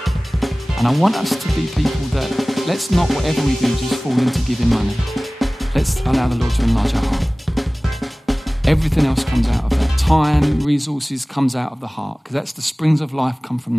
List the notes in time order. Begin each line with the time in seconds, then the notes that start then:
Already playing: riser
0.06 kick, closed hi-hat
0.15 kick
0.25 closed hi-hat
0.34 kick
0.42 G4, snare, closed hi-hat
0.51 kick
0.60 closed hi-hat
0.69 D4 A4 C5 F5, kick
0.78 closed hi-hat
0.87 snare
0.94 closed hi-hat
1.05 snare
1.13 G4, closed hi-hat
1.24 snare
1.31 snare, closed hi-hat
1.41 D4 A4 C5 F5
1.49 D4 G4 A4 C5 F5, kick, closed hi-hat
1.67 closed hi-hat
1.77 kick
1.85 D4 G4 A4 C5 F5, snare, closed hi-hat
1.95 kick
2.03 closed hi-hat
2.12 kick
2.21 D4 G4 A4 C5 F5, closed hi-hat
2.31 snare
2.38 snare, closed hi-hat
2.48 snare, closed hi-hat
2.56 D4 G4 A4 C5 F5, snare, closed hi-hat
2.66 closed hi-hat
2.73 snare, closed hi-hat
2.92 D4 G4 A4 C5 F5, kick, closed hi-hat
3.02 kick
3.10 D4 G4 A4 C5 F5, snare, closed hi-hat
3.19 kick
3.28 D4 G4 A4 C5 F5, closed hi-hat
3.37 snare, closed hi-hat
3.46 D4 G4 A4 C5 F5, kick
3.56 closed hi-hat
3.63 D4 G4 A4 C5 F5, snare, closed hi-hat
3.74 kick
3.82 D4 G4 A4 C5 F5, closed hi-hat
3.91 snare, closed hi-hat
4.09 snare
4.17 snare
4.26 snare
4.35 A1, kick, closed hi-hat, downlifter
4.53 closed hi-hat
4.63 A1, kick
4.71 G4, snare, closed hi-hat
4.80 kick
4.90 closed hi-hat
4.99 A3 E4 G4 C5, kick
5.07 A4, closed hi-hat
5.16 snare
5.24 closed hi-hat
5.41 E1, snare, closed hi-hat
5.53 closed hi-hat
5.60 E1, snare, closed hi-hat
5.78 kick, closed hi-hat
5.88 kick
5.96 G4, closed hi-hat
6.06 A1, kick
6.13 E4, snare, closed hi-hat
6.24 kick
6.31 closed hi-hat
6.41 A3 E4 G4 C5, kick
6.50 A1, closed hi-hat
6.59 snare
6.68 closed hi-hat
6.76 snare
6.85 snare, closed hi-hat
6.95 snare, closed hi-hat
7.03 G1, snare, closed hi-hat
7.12 snare, closed hi-hat
7.20 A1, kick, closed hi-hat
7.39 closed hi-hat
7.48 A1, kick
7.57 snare, closed hi-hat
7.66 kick
7.75 closed hi-hat
7.84 A3 E4 G4 C5, kick
7.92 closed hi-hat
8.02 snare
8.11 closed hi-hat
8.28 E1, snare, closed hi-hat
8.37 closed hi-hat
8.46 E1, snare, closed hi-hat
8.64 kick, closed hi-hat
8.74 kick
8.82 closed hi-hat
8.92 A1, kick
8.99 snare, closed hi-hat
9.10 kick
9.17 snare, closed hi-hat
9.27 A3 E4 G4 C5, kick
9.35 A1, closed hi-hat
9.44 snare
9.52 kick, closed hi-hat
9.70 C2, snare, closed hi-hat
9.80 snare, closed hi-hat
9.89 C2 A3 E4 G4 C5
9.98 C2, closed hi-hat
10.07 D2, kick, closed hi-hat
10.24 closed hi-hat
10.34 D2, kick
10.42 G4, snare, closed hi-hat
10.52 kick
10.60 closed hi-hat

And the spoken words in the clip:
And I want us to be people that let's not, whatever we do, just fall into giving money. Let's allow the Lord to enlarge our heart. Everything else comes out of that. Time, resources comes out of the heart because that's the springs of life come from